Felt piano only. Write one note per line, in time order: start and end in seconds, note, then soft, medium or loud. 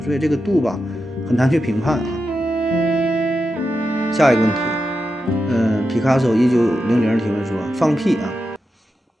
0.00 1.86 C2 soft
0.00 0.07 G2 soft
0.00 0.29 G3 soft
0.00 0.50 C4 soft
0.00 0.51 A#4 soft
0.00 1.35 E5 soft
0.00 1.86 F5 medium
0.07 0.42 G2 soft
0.29 0.64 G3 soft
0.50 0.70 C4 soft
0.50 0.71 A#4 soft
0.73 1.08 G2 soft
0.95 1.31 G3 soft
1.17 1.53 G2 soft
1.40 1.60 C4 soft
1.40 1.60 A#4 soft
1.63 1.84 G3 soft
1.84 5.23 D2 medium
2.71 4.07 F3 soft
3.56 5.23 C4 soft
3.56 5.23 A4 medium
5.27 8.56 G2 medium
6.12 7.47 A#3 soft
6.96 8.56 D4 soft
6.96 8.56 A4 medium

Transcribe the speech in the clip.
所以这个度吧，很难去评判啊。下一个问题，嗯，皮卡丘一九零零提问说：放屁啊，